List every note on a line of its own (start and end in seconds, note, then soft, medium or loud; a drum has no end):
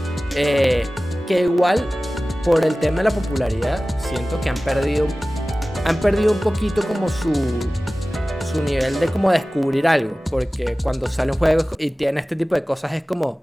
0.00 0.33 E2 loud
0.00 1.73 E3 medium
0.00 1.73 G#3 medium
0.00 3.59 B3 medium
0.00 0.44 D4 loud
0.00 1.73 D4 medium
0.00 0.45 F#4 medium
0.00 3.59 F#4 medium
0.00 0.45 G#4 medium
0.00 1.78 B4 loud
0.00 0.46 C#5 loud
0.05 shaker medium
0.17 kick loud
0.17 high bongo medium
0.17 shaker medium
0.31 0.55 D2 loud
0.31 snare medium
0.31 shaker medium
0.44 1.29 D4 medium
0.44 1.29 F#4 medium
0.44 1.30 G#4 medium
0.44 1.30 C#5 loud
0.44 open hi-hat soft
0.44 shaker medium
0.58 0.81 E2 medium
0.58 cross-stick medium
0.58 low bongo medium
0.58 shaker medium
0.70 kick loud
0.70 low conga medium
0.70 shaker medium
0.84 low bongo medium
0.84 shaker medium
0.97 1.21 E2 medium
0.97 cross-stick loud
0.97 open hi-hat medium
0.97 shaker medium
1.11 low bongo medium
1.11 shaker medium
1.77 2.13 B1 loud
1.77 3.61 D3 medium
1.77 5.71 A3 medium
1.77 1.88 D4 loud
1.77 1.88 F#4 medium
1.77 1.88 A4 medium
1.77 3.61 C#5 medium
1.77 1.89 C#5 loud
1.77 kick loud
1.77 low conga medium
1.77 shaker loud
1.90 2.44 D4 loud
1.90 2.44 F#4 medium
1.90 2.44 A4 medium
1.90 2.44 C#5 loud
1.90 shaker medium
2.03 open hi-hat medium
2.03 low bongo medium
2.03 shaker loud
2.17 2.52 B1 loud
2.17 cross-stick medium
2.17 shaker medium
2.30 kick loud
2.30 high bongo medium
2.30 shaker medium
2.44 shaker medium
2.56 3.42 D4 medium
2.56 3.42 F#4 medium
2.56 3.42 A4 medium
2.56 3.42 E5 loud
2.56 cross-stick loud
2.56 open hi-hat soft
2.56 shaker medium
2.70 cross-stick medium
2.70 low bongo medium
2.70 shaker medium
2.83 kick loud
2.83 low conga medium
2.83 shaker medium
2.96 cross-stick medium
2.96 low bongo medium
2.96 shaker medium
3.09 3.33 A1 loud
3.09 open hi-hat medium
3.09 shaker medium
3.23 low bongo medium
3.23 shaker medium
3.36 3.60 B1 loud
3.36 kick medium
3.36 high bongo medium
3.36 shaker medium
3.50 mid tom medium
3.50 shaker medium
3.62 3.86 C2 loud
3.62 10.22 E3 medium
3.62 5.73 C4 medium
3.62 5.73 D4 medium
3.62 3.95 E4 loud
3.62 5.73 G4 medium
3.62 3.95 G4 medium
3.62 3.95 A4 medium
3.62 3.95 D5 loud
3.62 kick loud
3.62 cross-stick medium
3.62 open hi-hat medium
3.62 low conga medium
3.62 shaker medium
3.76 shaker medium
3.89 4.13 C2 loud
3.89 kick loud
3.89 low conga medium
3.89 shaker loud
4.03 4.56 E4 loud
4.03 4.56 G4 medium
4.03 4.57 A4 medium
4.03 4.57 C5 loud
4.03 shaker medium
4.16 4.52 C2 loud
4.16 cross-stick loud
4.16 open hi-hat medium
4.16 low bongo medium
4.16 shaker loud
4.30 shaker medium
4.42 kick loud
4.42 high bongo medium
4.42 shaker medium
4.56 4.80 B1 medium
4.56 snare medium
4.56 shaker medium
4.69 5.54 E4 medium
4.69 4.96 G4 medium
4.69 4.96 A4 medium
4.69 4.96 D5 loud
4.69 open hi-hat soft
4.69 shaker medium
4.83 5.06 C2 medium
4.83 cross-stick medium
4.83 low bongo medium
4.83 shaker medium
4.95 kick loud
4.95 low conga medium
4.95 shaker medium
5.09 low bongo medium
5.09 shaker medium
5.22 5.46 C2 loud
5.22 5.47 A5 medium
5.22 cross-stick medium
5.22 open hi-hat medium
5.22 shaker medium
5.36 5.49 G4 medium
5.36 5.48 E5 medium
5.36 low bongo medium
5.36 shaker medium
5.48 5.72 A1 loud
5.48 5.62 A4 medium
5.48 5.62 F#5 medium
5.48 5.62 G5 medium
5.48 kick medium
5.48 high bongo medium
5.48 shaker medium
5.62 5.75 B4 medium
5.62 5.88 G5 medium
5.62 cross-stick medium
5.62 snare medium
5.62 mid tom medium
5.62 shaker medium
5.75 5.99 E2 loud
5.75 10.22 G#3 medium
5.75 10.22 B3 medium
5.75 7.85 D4 medium
5.75 10.22 F#4 medium
5.75 6.07 F#4 loud
5.75 6.07 G#4 medium
5.75 6.08 B4 medium
5.75 6.08 D5 loud
5.75 6.00 F#5 medium
5.75 kick medium
5.75 open hi-hat medium
5.75 low conga medium
5.75 shaker medium
5.89 snare medium
5.89 shaker medium
6.01 6.37 E2 loud
6.01 kick loud
6.01 low conga medium
6.01 shaker loud
6.15 6.68 F#4 medium
6.15 6.69 G#4 medium
6.15 6.69 B4 medium
6.15 6.69 C#5 loud
6.15 shaker medium
6.28 open hi-hat medium
6.28 low bongo medium
6.28 shaker loud
6.42 6.77 E2 loud
6.42 cross-stick loud
6.42 shaker medium
6.54 kick loud
6.54 high bongo medium
6.54 shaker medium
6.69 shaker medium
6.81 7.66 F#4 medium
6.81 7.67 G#4 medium
6.81 7.67 B4 medium
6.81 7.67 D5 loud
6.81 cross-stick loud
6.81 open hi-hat soft
6.81 shaker medium
6.95 cross-stick medium
6.95 low bongo medium
6.95 shaker medium
7.08 kick loud
7.08 low conga medium
7.08 shaker medium
7.21 cross-stick medium
7.21 low bongo medium
7.21 shaker medium
7.34 7.58 D2 medium
7.34 open hi-hat medium
7.34 shaker medium
7.48 low bongo medium
7.48 shaker medium
7.61 7.84 E2 loud
7.61 kick medium
7.61 high bongo medium
7.61 shaker medium
7.75 mid tom medium
7.75 shaker medium
7.87 8.11 F#2 medium
7.87 10.24 E4 medium
7.87 kick loud
7.87 cross-stick medium
7.87 open hi-hat medium
7.87 low conga medium
7.87 shaker medium
8.01 shaker medium
8.14 8.38 E2 loud
8.14 8.25 F#4 loud
8.14 8.25 G#4 medium
8.14 8.26 B4 medium
8.14 8.26 E5 loud
8.14 kick loud
8.14 low conga medium
8.14 shaker loud
8.28 8.81 F#4 loud
8.28 8.81 G#4 medium
8.28 8.81 B4 medium
8.28 8.82 D5 loud
8.28 shaker medium
8.40 8.82 E2 loud
8.40 cross-stick loud
8.40 open hi-hat medium
8.40 low bongo medium
8.40 shaker medium
8.54 shaker medium
8.67 kick medium
8.67 high bongo medium
8.67 shaker medium
8.81 9.04 D2 medium
8.81 snare medium
8.81 shaker medium
8.94 9.79 F#4 medium
8.94 9.79 G#4 medium
8.94 9.79 B4 medium
8.94 9.80 D5 loud
8.94 open hi-hat soft
8.94 shaker medium
9.07 9.19 E2 medium
9.07 cross-stick medium
9.07 low bongo medium
9.07 shaker medium
10.26 10.50 B1 loud
10.26 kick loud
10.26 shaker medium
10.40 shaker medium
10.53 11.00 B1 loud
10.53 shaker medium
10.67 cross-stick medium
10.67 shaker soft
10.79 kick loud
10.79 shaker medium
10.93 shaker medium
11.06 11.30 B1 loud
11.06 cross-stick loud
11.06 shaker medium
11.20 cross-stick medium
11.20 shaker medium
11.33 11.45 A1 loud
11.33 kick loud
11.33 shaker medium
11.46 11.70 B1 medium
11.46 cross-stick medium
11.46 shaker medium
11.59 shaker medium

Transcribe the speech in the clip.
Eh, que igual, por el tema de la popularidad, siento que han perdido, un- han perdido un poquito como su, su nivel de como descubrir algo. Porque cuando sale un juego y tiene este tipo de cosas es como...